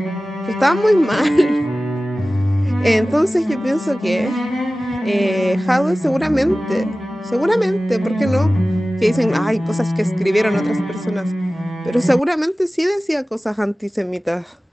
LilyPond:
\new Staff \with { instrumentName = "Cello" } { \clef bass \time 4/4 \key g \major \tempo 4 = 60 g4 d8 b,8 g,8 b16 a8 g8 a16 | b16 c'16 b16 a16 g16 fis8 e16 d,16 g16 a16 g8 fis8 a16 | g,16 fis8 e16 d16 e8 fis16 g16 d16 g16 fis8 e8 fis16 | }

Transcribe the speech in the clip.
estaban muy mal. Entonces yo pienso que eh, seguramente, seguramente, ¿por qué no? Que dicen, hay cosas que escribieron otras personas, pero seguramente sí decía cosas antisemitas.